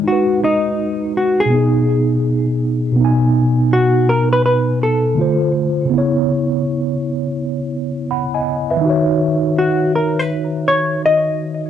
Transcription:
0.00 G#3 D#4
0.08 F#4
0.12 B4
0.44 D#4
1.17 F#4
1.40 G#4
1.46 B2
1.50 B3
1.54 D#4
1.59 G#4
2.92 B2
2.96 B3
3.00 D#4
3.05 G#5
3.73 F#4
4.09 A#4
4.33 B4
4.46 B4
4.83 A4
5.15 D3 A3
5.19 F4 C5
5.85 C#3
5.90 B3
5.94 E4
5.98 C#5
8.11 F#5 B5
8.34 D#5 G#5
8.70 B4 E5
8.77 D#3
8.81 D#4
8.85 F#4
8.90 C#5
9.58 F#4
9.95 A#4
10.19 B4
10.68 C#5
11.06 D#5

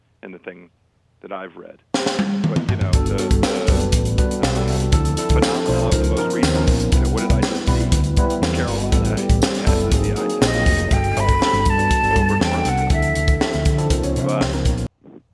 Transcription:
1.94 snare
2.06 snare
2.19 high tom
2.44 mid tom
2.56 mid tom
2.69 floor tom
2.81 floor tom
2.93 G1 G3 B3 D4 F#4 A4, kick, closed hi-hat
3.06 closed hi-hat
3.18 G3 B3 D4 F#4 A4, closed hi-hat
3.31 G1, kick, closed hi-hat
3.43 snare, tambourine
3.56 closed hi-hat
3.67 F#1 G3 B3 D4 F#4 B4, kick, open hi-hat
3.80 closed hi-hat
3.92 A1, kick, closed hi-hat
4.05 closed hi-hat
4.18 G3 B3 D4 F#4 B4, kick, closed hi-hat
4.31 closed hi-hat
4.43 B1, snare, tambourine
4.55 G3 B3 D4 F#4 A4, closed hi-hat
4.68 C2, open hi-hat
4.80 closed hi-hat
4.92 D2 F3 C4 D4 E4 A4, kick, closed hi-hat
5.05 closed hi-hat
5.17 F3 C4 D4 E4 A4, closed hi-hat
5.29 D2, kick, closed hi-hat
5.42 snare, tambourine
5.55 snare, closed hi-hat
5.66 B1 F3 C4 D4 E4 C5, open hi-hat
5.79 closed hi-hat
5.92 C#2 F3 B3 C#4 D#4 A#4, kick, closed hi-hat
6.04 closed hi-hat
6.17 F3 B3 C#4 D#4 A#4, closed hi-hat
6.30 closed hi-hat
6.43 D#2, snare, tambourine
6.54 F3 B3 C#4 D#4 A#4, closed hi-hat
6.67 A#1, kick, open hi-hat
6.80 closed hi-hat
6.92 C2 G3 B3 C4 E4 B4, kick, closed hi-hat
7.05 closed hi-hat
7.17 G3 B3 C4 E4 B4, closed hi-hat
7.30 C2, kick, closed hi-hat
7.42 snare, tambourine
7.55 snare, closed hi-hat
7.67 B1 G3 B3 C4 E4 B4, kick, open hi-hat
7.80 closed hi-hat
7.92 D2, kick, closed hi-hat
8.04 closed hi-hat
8.17 G3 B3 C4 E4 B4, kick, closed hi-hat
8.30 closed hi-hat
8.42 E2 A4, snare, tambourine
8.55 snare, closed hi-hat
8.67 G1 F#4 B4, open hi-hat
8.80 closed hi-hat
8.92 A1 G3 B3 C4 E4 A4, kick, closed hi-hat
9.05 closed hi-hat
9.17 G3 B3 C4 E4 G4, closed hi-hat
9.30 A1, kick, closed hi-hat
9.42 snare, tambourine
9.55 snare, closed hi-hat
9.66 F#1 G3 B3 C4 E4 A4, kick, open hi-hat
9.80 closed hi-hat
9.91 G#1 F#3 A#3 C4 D#4 G#4, kick, closed hi-hat
10.04 closed hi-hat
10.16 F#3 A#3 C4 D#4 G#4, closed hi-hat
10.30 closed hi-hat
10.41 A#1 D#5, snare, tambourine
10.53 F#3 A#3 C4 D#4 F4, snare, closed hi-hat
10.66 F1, kick, open hi-hat
10.79 closed hi-hat
10.91 G1 G3 B3 D4 F#4 A4 G5, kick, closed hi-hat
11.04 closed hi-hat
11.17 G1 B5, closed hi-hat
11.29 kick, closed hi-hat
11.40 G3 B3 D4 F#4 A4, snare
11.53 G1, closed hi-hat
11.65 G2, kick, closed hi-hat
11.70 A5
11.78 G3 B3 D4 F#4 B4, closed hi-hat
11.91 kick, closed hi-hat
12.03 G1 G3 B3 D4 F#4 A4, closed hi-hat
12.16 G2, kick, closed hi-hat
12.29 closed hi-hat
12.40 E2 G5, snare
12.53 G3 B3 D4 F#4 A4, closed hi-hat
12.65 C2 F#5, closed hi-hat
12.77 closed hi-hat
12.90 D2 F3 C4 D4 E4 A4 E5, kick, closed hi-hat
13.02 closed hi-hat
13.15 D2, closed hi-hat
13.28 kick, closed hi-hat
13.40 F3 C4 D4 E4 A4, snare
13.53 D2, snare, closed hi-hat
13.65 D3, kick, closed hi-hat
13.77 F3 C4 D4 E4 A4, closed hi-hat
13.89 C#2 F3 B3 C#4 D#4 A#4, kick, closed hi-hat
14.02 C#2 F3 B3 C#4 D#4 C#5, closed hi-hat
14.16 C#3, closed hi-hat
14.29 closed hi-hat
14.40 C#2, snare
14.52 F3 B3 C#4 D#4 A#4, snare, closed hi-hat
14.65 A#1, kick, closed hi-hat
14.78 closed hi-hat

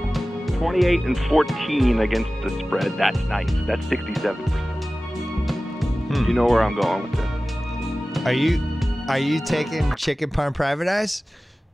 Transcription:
Already playing: G#2 F#3 A#3 B3 G#4 F#5 A#5 C#6
0.04 F#1
0.13 G#2 F#3 A#3 B3, snare, closed hi-hat, sleigh bells
0.17 G#4
0.47 A#1 A#2 F3 G#3 C#4 C#5 A#5, kick, closed hi-hat, shaker, sleigh bells
0.51 A#4
0.81 A#1 D#6, kick, closed hi-hat, sleigh bells
1.15 G#1 C#6, shaker, sleigh bells
1.48 C#4 G#4, snare, closed hi-hat, sleigh bells
1.80 G#1 C#4 G#4, kick, shaker, sleigh bells
2.15 D#6, closed hi-hat, sleigh bells
2.46 A#2 F3 G#3 C#4, shaker, sleigh bells
2.50 A#4
2.69 F6
2.79 A#2 F3 G#3 C#4, snare, closed hi-hat, sleigh bells
2.83 A#4
3.15 A#1, kick, closed hi-hat, shaker, sleigh bells
3.45 D#2 F#3 A#3 F#4 D#5 A#5 F#6, kick, closed hi-hat, sleigh bells
3.50 D#4
3.82 F6, shaker, sleigh bells
4.15 F#3 D#4 A#4, snare, closed hi-hat, sleigh bells
4.47 D#2 F#3 D#4 A#4, kick, shaker, sleigh bells
4.82 D#6, closed hi-hat, sleigh bells
5.03 C#6
5.14 F#3 A#3 C#6, shaker, sleigh bells
5.18 D#4
5.37 C#2
5.46 F#3 A#3, snare, closed hi-hat, sleigh bells
5.50 D#4
5.79 B1 B2 F#3 A#3 C#4 A#5, kick, closed hi-hat, shaker, sleigh bells
5.84 D#4
6.14 B1 D#6, kick, closed hi-hat, sleigh bells
6.48 A#1 C#6, shaker, sleigh bells
6.82 F#3 D#4 A#4, snare, closed hi-hat, sleigh bells
7.13 A#1 F#3 D#4 A#4, kick, shaker, sleigh bells
7.49 D#6, closed hi-hat, sleigh bells
7.80 B2 F#3 A#3 C#4, shaker, sleigh bells
7.84 D#4
8.03 F#6
8.12 B2 F#3 A#3 C#4, snare, closed hi-hat, sleigh bells
8.17 D#4
8.48 D#2, kick, closed hi-hat, shaker, sleigh bells
8.79 G#2 F#3 A#3 B3 G#4 F#5 F#6, kick, closed hi-hat, sleigh bells
8.84 G#4
9.15 F6, shaker, sleigh bells
9.48 G#3 F#4 B4, snare, closed hi-hat, sleigh bells
9.80 G#3 F#4 B4, kick, shaker, sleigh bells

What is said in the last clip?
28 and 14 against the spread. That's nice. That's 67%. You know where I'm going with this. Are you are you taking chicken parm private eyes?